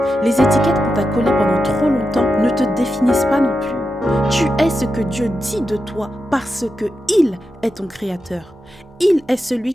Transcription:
Already playing: C#2 C#3 C#4 F4 G#4 A#4 C#5
0.38 G#1 G#2 C#4 D#4 F#4 G#4
1.26 C#4 D#4 F#4 G#4
2.16 C#4 D#4 F#4 G#4
3.08 C#4 D#4 F#4 G#4
4.01 C#2 A#3 C#4 F4
4.07 G#4

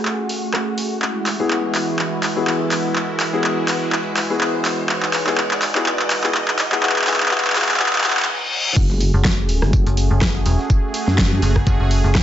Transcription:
Already playing: A3 C#4 F#4 G#4 F#5 G#5, riser
0.05 clap
0.29 open hi-hat
0.54 cross-stick, clap
0.78 open hi-hat
1.02 E3 G#3 E4, clap
1.26 clap, open hi-hat
1.40 B3 E4 F#4 G#4
1.51 B4, clap
1.75 clap, open hi-hat
1.99 clap
2.23 clap, open hi-hat
2.36 B3 E4 F#4 G#4
2.47 clap
2.71 clap, open hi-hat
2.96 clap
3.20 clap, open hi-hat
3.33 B3 E4 F#4 G#4
3.44 clap
3.68 clap, open hi-hat
3.92 clap
4.17 clap, open hi-hat
4.30 B3 E4 F#4 G#4
4.41 clap
4.65 clap, open hi-hat
4.89 D#4, clap
5.03 clap
5.13 clap, open hi-hat
5.27 B3 E4 F#4 G#4, clap
5.38 clap
5.51 clap
5.62 clap, open hi-hat
5.75 B3 E4 F#4 G#4, clap
5.86 clap
5.99 clap
6.10 clap, open hi-hat
6.24 B3 E4 F#4 G#4, clap
6.34 clap
6.48 clap
6.59 clap, open hi-hat
6.72 B3 E4 F#4 G#4, clap
6.83 B3 E4 F#4 G#4, clap
6.89 clap
6.96 clap
7.02 clap
7.07 B3 E4 F#4 G#4, clap, open hi-hat
7.14 clap
7.20 clap
7.26 clap
7.31 B3 E4 F#4 G#4, clap
7.38 clap
7.45 clap
7.50 clap
7.55 B3 E4 F#4 G#4, clap, open hi-hat
7.62 clap
7.69 clap
7.74 clap
7.80 B3 E4 F#4 G#4, clap, reverse cymbal
7.86 clap
7.93 clap
7.98 clap
8.04 B3 E4 F#4 G#4, clap, open hi-hat
8.10 clap
8.17 clap
8.22 clap
8.76 F#1 A3 C#4 F#4 G#4, kick, tambourine, crash
8.90 snare
9.00 open hi-hat, tambourine
9.14 F#1
9.25 kick, snare, tambourine
9.41 A3 F#5
9.49 open hi-hat, tambourine
9.61 F#1 G#5, cross-stick, snare
9.73 kick, tambourine
9.87 F#1, closed hi-hat
9.97 open hi-hat, tambourine
10.11 F#1
10.21 kick, cross-stick, snare, tambourine
10.35 snare
10.46 E1, open hi-hat, tambourine
10.59 snare
10.70 kick, tambourine
10.94 open hi-hat, tambourine
11.07 F#2, snare
11.18 kick, snare, open hi-hat
11.42 F#1, open hi-hat, tambourine
11.56 kick, cross-stick
11.67 F#1, kick, tambourine
11.80 F#1
11.91 open hi-hat, tambourine
12.04 F#1, snare
12.15 kick, cross-stick, snare, tambourine

